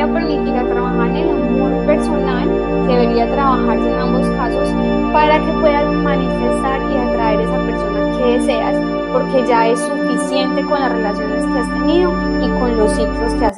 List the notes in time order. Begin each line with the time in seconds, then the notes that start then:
Already playing: G1 F3 A#3 D4 G4 D5 A5
9.63 G1 F#3
9.77 C4
11.83 A4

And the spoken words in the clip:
a permitir a trabajar en el amor personal, que debería trabajarse en ambos casos, para que puedas manifestar y atraer esa persona que deseas, porque ya es suficiente con las relaciones que has tenido y con los ciclos que has